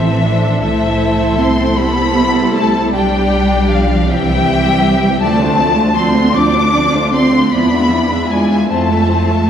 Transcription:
0.00 0.63 A1 medium
0.00 0.61 E3 medium
0.00 0.62 E3 medium
0.00 0.25 C4 medium
0.00 2.90 A4 medium
0.00 0.63 C5 medium
0.00 0.61 E5 loud
0.24 0.63 D4 medium
0.62 2.89 C2 medium
0.62 1.38 E3 medium
0.62 1.75 A3 medium
0.62 1.77 E4 medium
0.62 1.76 C5 medium
0.62 1.37 E5 loud
1.39 1.77 C4 medium
1.39 1.77 C6 loud
1.77 2.93 G3 medium
1.77 2.55 B3 loud
1.77 2.91 E4 medium
1.77 2.91 C5 medium
1.77 2.55 B5 loud
2.54 2.93 A3 medium
2.54 2.92 A5 loud
2.92 4.05 B1 medium
2.92 3.69 G3 medium
2.92 4.06 G3 medium
2.92 4.06 D4 medium
2.92 4.06 G4 medium
2.92 4.06 D5 medium
2.92 3.68 G5 loud
3.69 4.07 F3 medium
3.69 4.08 F5 medium
4.08 5.21 C2 medium
4.08 5.21 E3 medium
4.08 5.19 G3 medium
4.08 5.19 C4 medium
4.08 5.19 G4 medium
4.08 5.22 E5 medium
4.08 5.21 G5 loud
5.20 6.21 D2 medium
5.20 5.38 F3 medium
5.20 5.94 A3 medium
5.20 5.38 C4 medium
5.20 5.39 D4 medium
5.20 5.39 D5 medium
5.20 5.94 A5 loud
5.39 5.58 A3 medium
5.39 5.58 D4 medium
5.39 5.59 F4 medium
5.39 5.59 C5 medium
5.57 5.76 F3 medium
5.57 5.76 C4 medium
5.57 5.77 D4 medium
5.57 5.77 D5 medium
5.76 5.96 A3 medium
5.76 5.96 D4 medium
5.76 5.95 F4 medium
5.76 5.95 C5 medium
5.94 6.13 F3 medium
5.94 6.13 C4 medium
5.94 6.34 C4 medium
5.94 6.13 D4 medium
5.94 6.12 D5 medium
5.94 6.34 C6 loud
6.14 6.34 A3 medium
6.14 6.34 D4 medium
6.14 6.34 F4 medium
6.14 6.34 C5 medium
6.34 7.38 D2 medium
6.34 6.53 F3 medium
6.34 6.54 C4 medium
6.34 6.53 D4 medium
6.34 7.13 D4 medium
6.34 6.54 D5 medium
6.34 7.13 D6 loud
6.53 6.73 A3 medium
6.53 6.73 D4 medium
6.53 6.73 F4 medium
6.53 6.73 C5 medium
6.73 6.92 F3 medium
6.73 6.92 C4 medium
6.73 6.91 D4 medium
6.73 6.92 D5 medium
6.93 7.13 A3 medium
6.93 7.13 D4 medium
6.93 7.13 F4 medium
6.93 7.13 C5 medium
7.12 7.32 F3 medium
7.12 7.51 C4 medium
7.12 7.32 C4 medium
7.12 7.32 D4 medium
7.12 7.31 D5 medium
7.12 7.51 C6 loud
7.32 7.52 A3 medium
7.32 7.52 D4 medium
7.32 7.52 F4 medium
7.32 7.52 C5 medium
7.51 8.55 E2 medium
7.51 7.69 F3 medium
7.51 8.28 B3 medium
7.51 7.71 D4 medium
7.51 7.69 E4 medium
7.51 7.70 D5 medium
7.51 8.29 B5 loud
7.70 7.90 G#3 medium
7.70 7.90 D4 medium
7.70 7.92 F4 medium
7.70 7.92 E5 medium
7.89 8.09 F3 medium
7.89 8.11 D4 medium
7.89 8.09 E4 medium
7.89 8.11 D5 medium
8.10 8.29 G#3 medium
8.10 8.29 D4 medium
8.10 8.31 F4 medium
8.10 8.31 E5 medium
8.29 8.47 F3 medium
8.29 8.68 G#3 medium
8.29 8.47 E4 medium
8.29 8.68 G#5 medium
8.33 8.50 D4 medium
8.33 8.49 D5 medium
8.49 8.68 G#3 medium
8.49 8.69 D4 soft
8.49 8.70 F4 medium
8.49 8.69 E5 medium
8.67 9.49 F2 medium
8.67 9.49 A3 medium
8.67 8.87 C4 medium
8.67 8.87 E4 medium
8.67 8.88 F4 soft
8.67 8.88 C5 soft
8.67 9.49 A5 medium
8.89 9.08 A3 medium
8.89 9.08 F4 soft
8.89 9.09 A4 medium
8.89 9.08 E5 medium
9.08 9.28 C4 medium
9.08 9.28 E4 medium
9.08 9.28 F4 soft
9.08 9.28 C5 medium
9.29 9.49 A3 soft
9.29 9.48 F4 medium
9.29 9.49 A4 soft
9.29 9.49 E5 soft

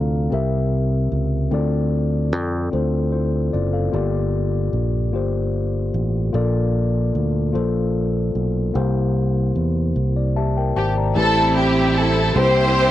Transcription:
0.00 0.29 D2 medium
0.00 0.28 C3 medium
0.00 0.16 C4 medium
0.00 0.16 F4 medium
0.00 0.20 A4 medium
0.00 0.17 F5 medium
0.30 1.08 C2 medium
0.30 1.48 C3 medium
0.30 1.36 C4 medium
0.30 1.37 G4 soft
0.30 1.38 A#4 medium
0.30 1.38 E5 medium
1.12 1.49 C#2 medium
1.51 2.33 D2 medium
1.51 2.69 D3 medium
1.51 2.57 C4 medium
1.51 1.58 E4 medium
1.51 2.58 A4 medium
1.51 2.59 D5 medium
1.58 2.61 F4 medium
2.33 2.70 F2 medium
2.71 3.49 D2 medium
2.71 3.77 C4 medium
2.71 3.13 F4 medium
2.71 3.13 A4 medium
2.71 3.11 C5 medium
3.12 3.51 E4 soft
3.12 3.51 C5 medium
3.53 3.91 F#1 medium
3.53 3.73 F4 soft
3.53 3.72 D5 medium
3.73 4.12 A4 soft
3.73 4.11 F5 soft
3.92 4.70 G1 medium
3.92 5.10 G2 medium
3.92 4.98 A#3 medium
3.92 4.99 F4 medium
3.92 4.99 G4 medium
3.92 4.99 D5 medium
4.73 5.13 A#1 medium
5.13 5.90 G1 medium
5.13 6.19 A#3 medium
5.13 6.19 F4 medium
5.13 6.20 G4 medium
5.13 6.20 C5 medium
5.94 6.31 A1 medium
6.33 7.11 A#1 medium
6.33 7.51 A#2 medium
6.33 7.39 A#3 medium
6.33 7.39 F4 medium
6.33 7.40 A4 medium
6.33 7.40 D5 medium
7.15 7.52 D2 medium
7.52 8.31 A#1 medium
7.52 8.59 A#3 medium
7.52 8.59 F4 medium
7.52 8.60 A4 medium
7.52 8.60 C5 medium
8.35 8.72 B1 medium
8.74 9.51 C2 medium
8.74 9.91 C3 medium
8.74 9.80 A#3 medium
8.74 9.80 E4 medium
8.74 9.81 G4 medium
8.74 9.81 C5 medium
9.56 9.92 E2 medium
9.96 10.72 C2 medium
10.16 10.35 D5 soft
10.36 10.56 G4 soft
10.36 10.55 E5 medium
10.36 10.73 A5 medium
10.57 10.76 A#4 soft
10.57 10.75 G5 medium
10.76 11.13 G#1 medium
10.76 10.95 G4 medium
10.76 10.95 C5 soft
10.76 11.13 G5 medium
10.76 10.95 A5 medium
10.98 11.35 D5 soft
10.98 11.35 A#5 soft
11.14 12.32 A1 medium
11.14 12.32 A2 medium
11.14 12.33 G3 medium
11.14 12.20 A3 medium
11.14 12.33 C4 medium
11.14 12.32 C4 medium
11.14 12.34 E4 medium
11.14 12.21 E4 medium
11.14 12.32 E4 medium
11.14 12.21 G4 medium
11.14 12.35 A4 medium
11.14 11.53 A4 medium
11.19 11.24 B4 medium
11.25 12.25 C5 medium
11.58 11.97 G4 medium
11.96 12.36 A4 medium
12.34 12.91 C2 loud
12.34 12.91 C3 medium
12.34 12.91 G3 medium
12.34 12.91 A#3 medium
12.34 12.91 C4 medium
12.34 12.91 E4 medium
12.34 12.91 G4 medium
12.34 12.91 A#4 medium
12.34 12.91 C5 loud
12.38 12.43 B4 medium
12.45 12.91 C5 medium

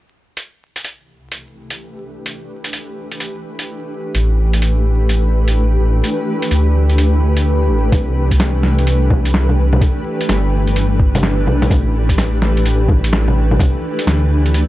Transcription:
0.37 2.26 C2 medium
0.37 closed hi-hat soft
0.62 14.68 E3 medium
0.76 14.68 A3 medium
0.76 closed hi-hat medium
0.84 closed hi-hat medium
1.05 14.68 G4 medium
1.24 14.68 D4 medium
1.24 14.68 B4 medium
1.32 closed hi-hat medium
1.70 closed hi-hat medium
2.26 closed hi-hat medium
2.64 closed hi-hat medium
2.73 closed hi-hat medium
3.11 closed hi-hat soft
3.20 closed hi-hat medium
3.59 closed hi-hat medium
4.15 5.79 A1 loud
4.15 closed hi-hat medium
4.53 closed hi-hat medium
4.62 closed hi-hat medium
5.09 closed hi-hat medium
5.48 closed hi-hat medium
5.80 6.02 A1 medium
6.04 closed hi-hat soft
6.42 closed hi-hat medium
6.51 7.21 D2 loud
6.51 closed hi-hat medium
6.89 closed hi-hat soft
6.98 closed hi-hat soft
7.22 7.70 D2 medium
7.37 closed hi-hat medium
7.69 7.91 A1 medium
7.92 9.57 C2 loud
7.92 kick loud
7.92 closed hi-hat medium
7.92 low bongo medium
8.31 kick medium
8.31 closed hi-hat medium
8.40 snare loud
8.40 closed hi-hat medium
8.63 snare medium
8.78 closed hi-hat soft
8.87 closed hi-hat medium
9.10 kick loud
9.10 low bongo medium
9.25 closed hi-hat medium
9.34 snare loud
9.49 low bongo soft
9.58 9.80 C2 medium
9.73 low bongo medium
9.81 kick loud
9.81 closed hi-hat medium
9.81 low bongo medium
10.21 closed hi-hat medium
10.29 11.48 G1 medium
10.29 snare loud
10.29 closed hi-hat medium
10.67 closed hi-hat soft
10.76 closed hi-hat medium
11.00 kick loud
11.15 closed hi-hat medium
11.15 low bongo medium
11.23 snare loud
11.47 11.69 B1 medium
11.47 low bongo soft
11.62 closed hi-hat soft
11.62 low bongo medium
11.70 13.35 A1 medium
11.70 kick loud
11.70 closed hi-hat medium
11.70 low bongo medium
12.09 kick medium
12.09 closed hi-hat medium
12.18 snare loud
12.18 closed hi-hat medium
12.42 snare medium
12.57 closed hi-hat soft
12.66 closed hi-hat medium
12.89 kick loud
12.89 low bongo medium
13.04 closed hi-hat medium
13.13 snare loud
13.28 low bongo soft
13.36 13.58 A1 medium
13.51 low bongo medium
13.59 kick loud
13.59 closed hi-hat medium
13.59 low bongo medium
13.99 closed hi-hat medium
14.07 14.68 D2 medium
14.07 snare loud
14.07 closed hi-hat medium
14.46 closed hi-hat soft
14.54 closed hi-hat medium

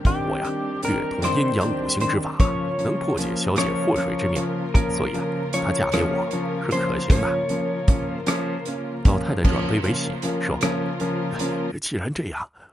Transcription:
0.03 2.37 D#3 medium
0.03 0.31 D#3 medium
0.03 2.37 G3 medium
0.03 2.37 C4 medium
0.03 0.32 C4 medium
0.03 2.37 D4 medium
0.03 0.32 D4 medium
0.03 2.37 G4 medium
0.03 0.84 G4 medium
0.03 kick medium
0.03 closed hi-hat medium
0.44 0.70 D#3 soft
0.44 0.70 C4 soft
0.44 0.70 D4 medium
0.44 closed hi-hat soft
0.83 1.09 D#3 soft
0.83 1.09 C4 soft
0.83 1.09 D4 medium
0.83 1.24 A#4 medium
0.83 closed hi-hat medium
1.22 1.48 D#3 medium
1.22 1.48 C4 medium
1.22 1.49 D4 medium
1.22 2.00 C5 medium
1.22 cross-stick medium
1.22 closed hi-hat medium
1.61 1.87 D#3 medium
1.61 1.88 C4 soft
1.61 1.88 D4 medium
1.61 closed hi-hat soft
2.00 2.26 D#3 medium
2.00 2.27 C4 soft
2.00 2.26 D4 medium
2.00 2.12 C5 medium
2.00 closed hi-hat medium
2.39 9.41 C#3 medium
2.39 2.66 F3 medium
2.39 9.41 F3 medium
2.39 2.66 A#3 medium
2.39 9.41 A#3 medium
2.39 2.66 C#4 medium
2.39 9.41 F4 medium
2.39 9.41 A#4 medium
2.39 3.15 C#5 medium
2.39 kick medium
2.39 closed hi-hat medium
2.78 3.05 F3 soft
2.78 3.05 A#3 soft
2.78 3.05 C#4 medium
2.78 closed hi-hat soft
3.17 3.44 F3 medium
3.17 3.44 A#3 soft
3.17 3.45 C#4 medium
3.17 cross-stick soft
3.17 closed hi-hat medium
3.56 3.83 F3 medium
3.56 3.84 A#3 medium
3.56 3.84 C#4 medium
3.56 4.42 C#5 medium
3.56 cross-stick medium
3.56 closed hi-hat medium
3.96 4.23 F3 medium
3.96 4.23 A#3 medium
3.96 4.23 C#4 medium
3.96 closed hi-hat soft
4.36 4.62 F3 medium
4.36 4.62 A#3 medium
4.36 4.62 C#4 medium
4.36 closed hi-hat medium
4.74 5.01 F3 medium
4.74 5.01 A#3 medium
4.74 5.01 C#4 medium
4.74 5.49 A#4 medium
4.74 kick medium
4.74 closed hi-hat medium
5.14 5.40 F3 medium
5.14 5.41 A#3 soft
5.14 5.41 C#4 medium
5.14 closed hi-hat soft
5.53 5.80 F3 medium
5.53 5.80 A#3 medium
5.53 5.80 C#4 medium
5.53 6.67 C#5 medium
5.53 cross-stick soft
5.53 closed hi-hat medium
5.92 6.19 F3 medium
5.92 6.19 A#3 medium
5.92 6.19 C#4 medium
5.92 cross-stick medium
5.92 closed hi-hat medium
6.31 6.58 F3 medium
6.31 6.58 A#3 medium
6.31 6.59 C#4 medium
6.31 closed hi-hat soft
6.71 6.98 F3 medium
6.71 6.98 A#3 medium
6.71 6.98 C#4 medium
6.71 7.08 C5 medium
6.71 closed hi-hat medium
7.10 7.36 F3 medium
7.10 7.36 A#3 medium
7.10 7.36 C#4 medium
7.10 8.10 C#5 medium
7.10 kick medium
7.10 closed hi-hat medium
7.49 7.75 F3 medium
7.49 7.75 A#3 medium
7.49 7.76 C#4 medium
7.49 closed hi-hat soft
7.88 8.14 F3 medium
7.88 8.14 A#3 soft
7.88 8.15 C#4 medium
7.88 kick medium
7.88 closed hi-hat medium
8.10 8.64 C5 medium
8.26 8.53 F3 medium
8.26 8.53 A#3 medium
8.26 8.53 C#4 loud
8.26 cross-stick medium
8.26 closed hi-hat medium
8.65 8.93 A#3 medium
8.65 8.93 C#4 medium
8.65 closed hi-hat medium
9.05 9.31 F3 medium
9.05 9.32 A#3 medium
9.05 9.32 C#4 medium
9.05 kick medium
9.05 closed hi-hat medium
9.44 11.73 C#3 medium
9.44 9.70 F3 medium
9.44 11.73 F3 medium
9.44 9.71 A#3 medium
9.44 11.73 A#3 medium
9.44 9.71 C#4 medium
9.44 11.73 F4 medium
9.44 11.73 A#4 medium
9.44 kick medium
9.44 crash medium
9.84 10.10 F3 soft
9.84 10.10 A#3 medium
9.84 10.10 C#4 medium
9.84 closed hi-hat soft
10.22 10.49 F3 medium
10.22 10.49 A#3 medium
10.22 10.49 C#4 medium
10.22 cross-stick soft
10.22 closed hi-hat medium
10.61 10.88 F3 medium
10.61 10.88 A#3 medium
10.61 10.88 C#4 medium
10.61 cross-stick loud
10.61 closed hi-hat medium
11.00 11.27 F3 medium
11.00 11.27 A#3 medium
11.00 11.27 C#4 medium
11.00 closed hi-hat soft
11.39 11.66 F3 medium
11.39 11.66 A#3 medium
11.39 11.66 C#4 medium
11.39 closed hi-hat medium

